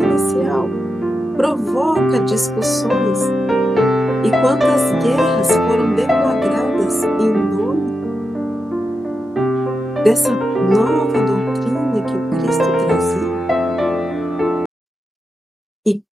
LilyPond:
\new Staff \with { instrumentName = "Grand piano" } { \time 6/8 \key c \mixolydian \tempo 4. = 66 << { g'4. r4. | g'4 d''8 c''4 bes'8 | a'4 e''8 d''4 c''8 | a'4 e''8 d''4 a'8 |
g'4. r4. | g'4 d''8 c''16 bes'16 g'16 a'16 bes'8 | a'2~ a'16 bes'16 c''16 bes'16 | a'4 e''8 d''4 a'8 | } \\ { g,8 f8 bes8 f'8 d'8 f'8 | c8 c'8 d'8 g8 c'8 g8 | c8 c'8 e'8 c'8 e8 e'8 | f,8 d8 c'8 d'8 f'8 d'8 |
g,8 d8 bes8 d'8 f'8 d'8 | c8 c'8 d'8 c'8 c8 d'8 | c8 c'8 e'8 c'8 e8 e'8 | f,8 f8 c'8 f'8 d'8 f'8 | } >> }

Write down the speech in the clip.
inicial, provoca discussões. E quantas guerras foram deflagradas em nome dessa nova doutrina que o Cristo trazia? E